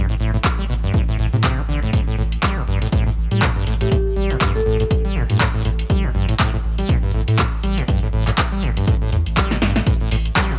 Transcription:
0.09 0.15 A2 medium
0.20 0.38 A1 medium
0.20 0.31 A2 medium
0.34 0.37 A2 loud
0.44 kick loud
0.44 clap loud
0.59 0.65 G3 medium
0.69 0.88 A1 medium
0.69 0.74 B2 medium
0.83 0.92 G2 medium
0.94 1.02 A2 medium
0.94 kick loud
1.08 1.17 A2 medium
1.19 1.29 A1 medium
1.19 1.27 A2 medium
1.33 1.50 A2 loud
1.33 1.36 C3 medium
1.44 1.59 C3 medium
1.44 kick loud
1.44 clap loud
1.58 1.61 E3 loud
1.69 1.87 A1 medium
1.69 1.80 D3 medium
1.83 1.91 A2 medium
1.93 2.01 A2 medium
1.93 kick loud
1.93 closed hi-hat medium
2.07 2.16 A2 medium
2.18 2.37 A1 medium
2.18 2.23 A2 loud
2.32 closed hi-hat soft
2.43 2.58 G3 medium
2.43 kick medium
2.43 clap loud
2.43 closed hi-hat medium
2.57 2.63 A2 medium
2.68 2.86 A1 medium
2.68 2.79 G2 medium
2.82 2.88 A2 medium
2.82 closed hi-hat soft
2.92 3.04 A2 medium
2.92 kick loud
2.92 closed hi-hat medium
3.06 3.10 A2 medium
3.17 3.27 A1 medium
3.31 3.48 A2 loud
3.31 3.43 G3 medium
3.31 closed hi-hat soft
3.42 3.50 A2 medium
3.42 kick loud
3.42 clap loud
3.42 closed hi-hat medium
3.56 3.65 G2 medium
3.67 3.85 A1 medium
3.67 3.75 A2 medium
3.67 closed hi-hat medium
3.81 3.90 A2 medium
3.81 3.88 G4 medium
3.81 closed hi-hat soft
3.92 3.96 A2 loud
3.92 4.01 G4 medium
3.92 kick loud
3.92 closed hi-hat medium
4.16 4.35 A1 medium
4.16 4.32 G3 medium
4.30 4.36 A2 medium
4.30 closed hi-hat soft
4.41 4.53 G2 medium
4.41 kick medium
4.41 clap loud
4.41 closed hi-hat medium
4.55 4.61 A2 medium
4.55 5.05 A4 medium
4.66 4.85 A1 medium
4.66 4.78 A2 medium
4.80 4.84 A2 loud
4.80 closed hi-hat soft
4.91 kick loud
4.91 closed hi-hat medium
5.05 5.17 G3 medium
5.16 5.26 A1 medium
5.16 5.23 A2 medium
5.30 5.39 G2 medium
5.30 5.46 A2 medium
5.30 closed hi-hat soft
5.40 5.48 A2 medium
5.40 kick medium
5.40 clap loud
5.40 closed hi-hat medium
5.54 5.63 A2 medium
5.65 5.84 A1 medium
5.65 5.70 A2 medium
5.65 closed hi-hat medium
5.79 closed hi-hat soft
5.90 6.06 G3 medium
5.90 kick loud
5.90 closed hi-hat medium
6.04 6.10 A2 medium
6.15 6.33 A1 medium
6.15 6.26 G2 medium
6.29 6.35 A2 medium
6.29 closed hi-hat soft
6.39 6.51 A2 medium
6.39 kick loud
6.39 clap loud
6.39 closed hi-hat medium
6.54 6.57 A2 medium
6.64 6.83 A1 medium
6.78 6.91 G3 medium
6.78 closed hi-hat medium
6.89 6.97 A2 medium
6.89 kick loud
6.89 closed hi-hat medium
7.03 7.12 G2 medium
7.14 7.24 A1 medium
7.14 7.22 A2 medium
7.28 7.45 A2 loud
7.28 7.37 A2 medium
7.28 closed hi-hat soft
7.39 7.43 A2 medium
7.39 kick medium
7.39 clap loud
7.39 closed hi-hat medium
7.63 7.82 A1 medium
7.63 7.79 G3 medium
7.63 closed hi-hat medium
7.78 7.83 A2 medium
7.78 closed hi-hat soft
7.88 8.00 G2 medium
7.88 kick loud
7.88 closed hi-hat medium
8.02 8.08 A2 medium
8.13 8.32 A1 loud
8.13 8.25 A2 medium
8.27 8.31 A2 loud
8.27 clap soft
8.27 closed hi-hat medium
8.38 kick medium
8.38 clap loud
8.38 closed hi-hat medium
8.52 8.64 G3 medium
8.63 8.81 A1 medium
8.63 8.70 A2 medium
8.63 closed hi-hat soft
8.77 8.86 G2 medium
8.77 closed hi-hat medium
8.87 8.95 A2 medium
8.87 kick loud
8.87 closed hi-hat medium
9.02 9.10 A2 medium
9.12 9.22 E2 medium
9.12 9.17 A2 loud
9.12 closed hi-hat soft
9.26 9.43 A1 loud
9.26 closed hi-hat soft
9.37 9.53 G3 medium
9.37 kick medium
9.37 clap loud
9.37 closed hi-hat medium
9.51 9.57 A2 medium
9.51 snare soft
9.62 9.80 A1 medium
9.62 9.73 G2 medium
9.62 snare medium
9.62 closed hi-hat medium
9.76 9.82 A2 medium
9.76 snare medium
9.76 closed hi-hat medium
9.87 9.94 A2 medium
9.87 kick loud
9.87 closed hi-hat medium
10.00 10.10 A2 medium
10.00 closed hi-hat soft
10.11 10.30 A1 loud
10.11 10.16 A2 loud
10.11 closed hi-hat medium
10.11 open hi-hat loud
10.26 closed hi-hat medium
10.36 10.52 G3 medium
10.36 kick loud
10.36 snare loud
10.36 clap loud
10.36 closed hi-hat medium
10.50 10.56 A2 medium
10.50 snare soft

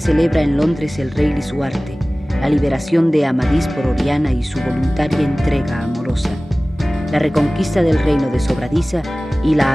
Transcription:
0.03 0.27 B1 medium
0.03 1.16 A2 medium
0.03 1.18 G3 medium
0.03 kick medium
0.03 closed hi-hat medium
0.07 1.20 B3 medium
0.07 1.21 D4 medium
0.32 0.61 A1 medium
0.32 kick medium
0.32 closed hi-hat medium
0.61 0.83 G1 medium
0.61 snare loud
0.61 closed hi-hat medium
0.88 1.11 F#1 medium
0.88 open hi-hat soft
1.16 1.62 G1 medium
1.16 2.28 G2 medium
1.16 2.31 F#3 medium
1.16 2.33 B3 medium
1.16 kick medium
1.16 closed hi-hat medium
1.22 2.34 D4 medium
1.45 closed hi-hat medium
1.73 1.96 B1 medium
1.73 snare loud
1.73 closed hi-hat loud
2.01 2.30 D2 medium
2.01 kick medium
2.01 closed hi-hat medium
2.29 2.52 B1 medium
2.29 3.42 G2 medium
2.29 3.43 F#3 medium
2.29 kick medium
2.29 closed hi-hat medium
2.33 3.44 B3 medium
2.33 3.44 D4 medium
2.58 2.80 A1 medium
2.58 kick medium
2.58 closed hi-hat medium
3.42 3.65 E1 loud
3.42 3.70 E3 medium
3.42 3.71 G3 medium
3.42 3.71 D4 loud
3.42 3.70 F#4 medium
3.42 kick loud
3.42 closed hi-hat medium
3.42 crash medium
3.42 tambourine soft
3.56 tambourine soft
3.70 4.56 D4 medium
3.70 4.55 F#4 medium
3.70 closed hi-hat medium
3.75 4.54 G3 soft
3.85 4.18 E1 loud
3.85 kick medium
3.98 snare loud
3.98 closed hi-hat loud
3.98 tambourine medium
4.12 tambourine soft
4.26 5.07 G1 medium
4.26 kick medium
4.26 closed hi-hat medium
4.40 tambourine soft
4.54 5.10 E3 medium
4.54 5.11 G3 medium
4.54 5.13 D4 medium
4.54 5.13 F#4 medium
4.54 closed hi-hat medium
4.54 tambourine medium
4.70 tambourine soft
4.83 kick medium
4.83 closed hi-hat medium
4.83 tambourine soft
4.97 snare soft
4.97 tambourine soft
5.11 5.34 G1 medium
5.11 5.39 E3 medium
5.11 5.40 G3 medium
5.11 5.39 D4 medium
5.11 snare loud
5.11 closed hi-hat medium
5.11 tambourine medium
5.15 5.38 F#4 medium
5.38 5.84 E1 loud
5.38 6.81 D4 medium
5.38 6.79 F4 medium
5.38 kick loud
5.38 closed hi-hat medium
5.38 tambourine soft
5.42 6.78 E3 medium
5.42 6.79 G#3 medium
5.68 closed hi-hat medium
5.68 tambourine soft
5.81 tambourine soft
5.95 closed hi-hat medium
6.09 6.43 E1 loud
6.09 kick medium
6.09 tambourine soft
6.23 snare loud
6.23 closed hi-hat loud
6.23 tambourine medium
6.36 tambourine soft
6.51 7.31 E1 medium
6.51 kick loud
6.51 closed hi-hat medium
6.79 7.35 E3 medium
6.79 7.35 G#3 medium
6.79 7.37 D4 medium
6.79 7.37 F4 medium
6.79 kick medium
6.79 closed hi-hat loud
6.79 tambourine soft
6.93 tambourine soft
7.07 closed hi-hat medium
7.07 tambourine soft
7.23 snare soft
7.35 7.58 G#1 medium
7.35 7.96 E3 medium
7.35 7.91 G#3 medium
7.35 7.93 D4 medium
7.35 7.93 F4 medium
7.35 snare loud
7.35 closed hi-hat medium
7.35 tambourine medium
7.63 7.86 G#1 medium
7.63 closed hi-hat medium
7.63 tambourine soft
7.91 8.14 A1 loud
7.91 9.02 A3 medium
7.91 9.04 D4 medium
7.91 kick loud
7.91 closed hi-hat medium
7.91 tambourine soft
7.95 9.05 G4 medium
7.95 9.06 B4 medium
8.06 tambourine soft
8.19 closed hi-hat medium
8.34 8.75 A1 loud
8.34 kick medium
8.34 tambourine soft
8.48 snare loud
8.48 closed hi-hat loud
8.48 tambourine medium
8.75 9.56 B1 medium
8.75 kick medium
8.75 closed hi-hat medium
9.03 9.58 A3 medium
9.03 9.61 D4 medium
9.03 9.62 G4 medium
9.03 9.62 B4 medium
9.03 closed hi-hat medium
9.03 tambourine soft
9.18 tambourine soft
9.32 kick medium
9.32 closed hi-hat medium
9.32 tambourine soft
9.46 snare soft
9.46 tambourine soft
9.59 9.74 B1 medium
9.59 9.74 A3 medium
9.59 9.74 D4 medium
9.59 9.74 G4 medium
9.59 9.74 B4 medium
9.59 snare loud
9.59 closed hi-hat medium
9.59 tambourine medium

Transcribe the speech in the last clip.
celebra en Londres el rey Lisuarte, la liberación de Amadís por Oriana y su voluntaria entrega amorosa, la reconquista del reino de Sobradiza y la